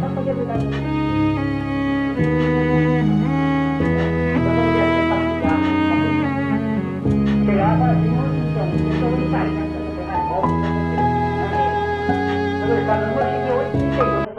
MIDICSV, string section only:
0, 0, Header, 1, 2, 480
1, 0, Start_track
1, 0, Key_signature, 4, "major"
1, 0, Tempo, 542495
1, 483, Time_signature, 3, 2, 24, 8
1, 6722, Tempo, 566572
1, 9122, Tempo, 550964
1, 12448, End_track
2, 0, Start_track
2, 0, Title_t, "String section"
2, 0, Program_c, 0, 48
2, 0, Note_on_c, 0, 57, 37
2, 0, Note_on_c, 0, 68, 36
2, 0, Note_on_c, 0, 73, 39
2, 472, Note_on_c, 0, 56, 40
2, 475, Note_on_c, 0, 75, 40
2, 482, Note_off_c, 0, 73, 0
2, 485, Note_off_c, 0, 57, 0
2, 1893, Note_off_c, 0, 68, 0
2, 1927, Note_off_c, 0, 75, 0
2, 1929, Note_on_c, 0, 68, 42
2, 1932, Note_on_c, 0, 78, 45
2, 3360, Note_on_c, 0, 76, 42
2, 3362, Note_off_c, 0, 78, 0
2, 4804, Note_off_c, 0, 56, 0
2, 4809, Note_off_c, 0, 76, 0
2, 4812, Note_on_c, 0, 57, 50
2, 4817, Note_on_c, 0, 73, 47
2, 6205, Note_off_c, 0, 68, 0
2, 6234, Note_on_c, 0, 68, 47
2, 6236, Note_on_c, 0, 56, 45
2, 6238, Note_on_c, 0, 75, 43
2, 6243, Note_off_c, 0, 57, 0
2, 6246, Note_off_c, 0, 73, 0
2, 7674, Note_off_c, 0, 56, 0
2, 7684, Note_on_c, 0, 59, 37
2, 9087, Note_off_c, 0, 68, 0
2, 9109, Note_off_c, 0, 59, 0
2, 9117, Note_on_c, 0, 68, 41
2, 9119, Note_on_c, 0, 59, 42
2, 9123, Note_off_c, 0, 75, 0
2, 9124, Note_on_c, 0, 76, 39
2, 10531, Note_off_c, 0, 59, 0
2, 10534, Note_off_c, 0, 76, 0
2, 10576, Note_on_c, 0, 57, 39
2, 10577, Note_on_c, 0, 73, 43
2, 11966, Note_off_c, 0, 68, 0
2, 11988, Note_on_c, 0, 64, 46
2, 11990, Note_on_c, 0, 56, 49
2, 12008, Note_off_c, 0, 57, 0
2, 12448, Note_off_c, 0, 56, 0
2, 12448, Note_off_c, 0, 64, 0
2, 12448, Note_off_c, 0, 73, 0
2, 12448, End_track
0, 0, End_of_file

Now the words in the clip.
para poder brigar com isso. é? Eu não podia ser passivar, não, para brincar. Chegar para assim, 8,31, você tem 8,40, não tem mais 9 por conta dele. Né? Quando ele fala, não, eu cheguei 8,32, mas